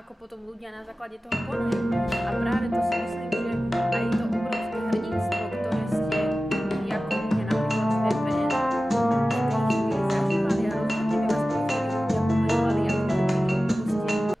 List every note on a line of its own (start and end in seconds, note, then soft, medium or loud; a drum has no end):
1.32 1.88 F1 medium
1.32 high bongo soft
1.32 high conga soft
1.32 claves medium
1.52 1.68 A#3 medium
1.52 1.69 A#4 medium
1.52 1.69 C5 medium
1.52 high bongo soft
1.52 high conga soft
1.71 1.88 A#3 medium
1.71 1.88 A#4 medium
1.71 1.89 C5 medium
1.71 high bongo soft
1.71 high conga medium
1.91 2.48 C2 medium
1.91 2.24 F3 medium
1.91 2.25 F4 medium
1.91 2.25 F5 medium
1.91 high bongo soft
1.91 high conga soft
2.12 high bongo medium
2.12 high conga soft
2.12 claves medium
2.31 2.64 A#3 medium
2.31 2.65 A#4 medium
2.31 2.65 C5 medium
2.31 high bongo soft
2.31 high conga soft
2.52 3.46 F2 medium
2.52 high bongo soft
2.52 low bongo medium
2.52 high conga medium
2.72 2.88 F3 medium
2.72 2.89 F4 medium
2.72 2.89 F5 medium
2.91 3.25 F3 medium
2.91 3.25 F4 medium
2.91 3.25 F5 medium
2.91 high bongo medium
2.91 high conga soft
2.91 claves medium
3.12 high bongo soft
3.12 high conga soft
3.32 3.65 A#3 medium
3.32 3.65 A#4 medium
3.32 3.65 C5 medium
3.32 high bongo medium
3.32 high conga medium
3.32 claves medium
3.52 4.08 C2 medium
3.52 high bongo soft
3.52 high conga soft
3.72 3.88 F3 medium
3.72 3.89 F4 medium
3.72 3.89 F5 medium
3.72 high bongo medium
3.72 high conga soft
3.92 4.25 A#3 medium
3.92 4.25 A#4 medium
3.92 4.25 C5 medium
3.92 high bongo soft
3.92 high conga soft
3.92 claves medium
4.12 5.06 F2 medium
4.12 high bongo soft
4.12 low bongo medium
4.12 high conga medium
4.32 4.65 F3 medium
4.32 4.65 F4 medium
4.32 4.65 F5 medium
4.32 high conga medium
4.53 high bongo medium
4.53 high conga soft
4.53 claves medium
4.72 4.88 A3 medium
4.72 4.88 A4 medium
4.72 4.89 A#4 medium
4.72 high bongo soft
4.72 high conga soft
4.92 5.08 A3 medium
4.92 5.08 A4 medium
4.92 5.09 A#4 medium
4.92 high bongo soft
4.92 high conga medium
5.11 5.68 G2 medium
5.11 5.44 F3 medium
5.11 5.44 F4 medium
5.11 5.44 F5 medium
5.11 high bongo soft
5.11 high conga soft
5.32 high bongo medium
5.32 high conga soft
5.32 claves medium
5.51 5.84 B3 medium
5.51 5.84 B4 medium
5.51 5.85 D5 medium
5.51 high bongo soft
5.51 high conga soft
5.72 6.65 C2 medium
5.72 high bongo soft
5.72 low bongo medium
5.72 high conga medium
5.92 6.08 D#3 medium
5.92 6.08 D#4 medium
5.92 6.08 D#5 medium
5.92 high conga medium
6.12 6.44 D#3 medium
6.12 6.44 D#4 medium
6.12 6.45 D#5 medium
6.12 high bongo medium
6.12 high conga soft
6.12 claves medium
6.32 high bongo soft
6.32 high conga soft
6.51 6.84 G3 medium
6.51 6.84 G4 medium
6.51 6.84 A#4 medium
6.51 high bongo medium
6.51 high conga soft
6.51 claves medium
6.71 7.27 F2 medium
6.71 high bongo medium
6.71 high conga soft
6.90 7.07 D#3 medium
6.90 7.07 D#4 medium
6.90 7.08 D#5 medium
6.90 low bongo medium
6.90 high conga soft
7.10 7.43 A3 medium
7.10 7.44 A4 medium
7.10 7.44 C5 medium
7.10 low bongo medium
7.10 high conga soft
7.10 claves medium
7.31 8.25 A#1 medium
7.31 low bongo medium
7.31 high conga medium
7.50 7.67 D3 medium
7.50 8.13 A3 medium
7.50 7.67 D4 medium
7.50 7.67 D5 medium
7.50 low bongo medium
7.50 high conga medium
7.70 high bongo medium
7.70 high conga soft
7.70 claves medium
7.70 maracas medium
7.90 8.07 F3 medium
7.90 8.07 F4 medium
7.90 8.07 A4 medium
7.90 high bongo soft
7.90 high conga soft
7.90 maracas soft
8.10 8.27 D3 medium
8.10 8.27 D4 medium
8.10 8.51 D4 medium
8.10 8.27 D5 medium
8.10 high bongo soft
8.10 high conga medium
8.10 maracas medium
8.30 8.87 F2 medium
8.30 8.63 F3 medium
8.30 8.64 F4 medium
8.30 8.64 A4 medium
8.30 high bongo soft
8.30 high conga soft
8.30 maracas soft
8.50 8.88 C4 medium
8.50 high bongo medium
8.50 high conga soft
8.50 claves medium
8.50 maracas medium
8.71 9.04 F3 medium
8.71 9.04 F4 medium
8.71 9.04 A4 medium
8.71 high bongo soft
8.71 high conga soft
8.71 maracas soft
8.90 9.84 A1 medium
8.90 9.33 A#3 medium
8.90 high bongo soft
8.90 low bongo medium
8.90 high conga medium
8.90 maracas medium
9.10 9.27 C#3 medium
9.10 9.27 C#4 medium
9.10 9.27 C#5 medium
9.10 maracas soft
9.30 9.63 C#3 medium
9.30 9.50 B3 medium
9.30 9.64 C#4 medium
9.30 9.64 C#5 medium
9.30 high bongo medium
9.30 high conga soft
9.30 claves medium
9.30 maracas medium
9.50 9.88 A3 medium
9.50 high bongo soft
9.50 high conga soft
9.50 maracas soft
9.70 9.87 E3 medium
9.70 9.87 E4 medium
9.70 9.88 G4 medium
9.70 high bongo soft
9.70 high conga medium
9.70 claves medium
9.70 maracas medium
9.90 10.46 E2 medium
9.90 10.24 C#3 medium
9.90 10.59 G3 medium
9.90 10.24 C#4 medium
9.90 10.24 C#5 medium
9.90 high bongo soft
9.90 high conga soft
9.90 maracas soft
10.10 high bongo medium
10.10 high conga soft
10.10 maracas medium
10.30 10.63 E3 medium
10.30 10.63 E4 medium
10.30 10.64 G4 medium
10.30 high bongo soft
10.30 high conga soft
10.30 claves medium
10.30 maracas soft
10.49 11.43 D2 medium
10.49 high bongo soft
10.49 low bongo medium
10.49 high conga medium
10.49 maracas medium
10.63 10.72 G#3 medium
10.70 11.03 D3 medium
10.70 11.29 A3 medium
10.70 11.03 D4 medium
10.70 11.03 D5 medium
10.70 high conga medium
10.70 maracas soft
10.90 high bongo medium
10.90 high conga soft
10.90 claves medium
10.90 maracas medium
11.09 11.26 F3 medium
11.09 11.27 F4 medium
11.09 11.27 A4 medium
11.09 high bongo soft
11.09 high conga soft
11.09 maracas soft
11.29 11.46 D3 medium
11.29 11.67 D4 medium
11.29 11.46 D4 medium
11.29 11.47 D5 medium
11.29 high bongo medium
11.29 high conga medium
11.29 maracas medium
11.49 12.05 A1 medium
11.49 11.82 F3 medium
11.49 11.82 F4 medium
11.49 11.83 A4 medium
11.49 high bongo soft
11.49 high conga soft
11.49 maracas soft
11.69 12.12 C4 medium
11.69 high bongo medium
11.69 high conga soft
11.69 claves medium
11.69 maracas medium
11.89 12.22 F3 medium
11.89 12.22 F4 medium
11.89 12.22 A4 medium
11.89 high bongo soft
11.89 high conga soft
11.89 maracas soft
12.09 13.03 F#1 medium
12.09 12.49 A3 medium
12.09 high bongo soft
12.09 low bongo medium
12.09 high conga medium
12.09 maracas medium
12.29 12.46 E3 medium
12.29 12.46 E4 medium
12.29 12.46 E5 medium
12.29 maracas soft
12.49 12.82 E3 medium
12.49 12.72 A#3 medium
12.49 12.82 E4 medium
12.49 12.82 E5 medium
12.49 high bongo medium
12.49 high conga soft
12.49 claves medium
12.49 maracas medium
12.69 13.11 G#3 medium
12.69 high bongo soft
12.69 high conga soft
12.69 maracas soft
12.89 13.06 A#3 medium
12.89 13.06 A#4 medium
12.89 13.06 C#5 medium
12.89 high bongo medium
12.89 high conga medium
12.89 claves medium
12.89 maracas medium
13.08 13.65 C#2 medium
13.08 13.41 E3 medium
13.08 13.62 F#3 medium
13.08 13.42 E4 medium
13.08 13.42 E5 medium
13.08 high bongo soft
13.08 high conga soft
13.08 maracas soft
13.29 high bongo medium
13.29 high conga soft
13.29 maracas medium
13.48 13.81 A#3 medium
13.48 13.81 A#4 medium
13.48 13.82 C#5 medium
13.48 high bongo soft
13.48 high conga soft
13.48 claves medium
13.48 maracas soft
13.69 14.34 B1 medium
13.69 high bongo soft
13.69 low bongo medium
13.69 high conga medium
13.69 maracas medium
13.87 14.21 D#3 medium
13.87 14.34 G#3 medium
13.87 14.21 D#4 medium
13.87 14.21 D#5 medium
13.87 high conga medium
13.87 maracas soft
14.08 high bongo medium
14.08 high conga soft
14.08 claves medium
14.08 maracas medium
14.28 14.34 F#3 medium
14.28 14.34 F#4 medium
14.28 14.34 G#4 medium
14.28 high bongo soft
14.28 high conga soft
14.28 maracas soft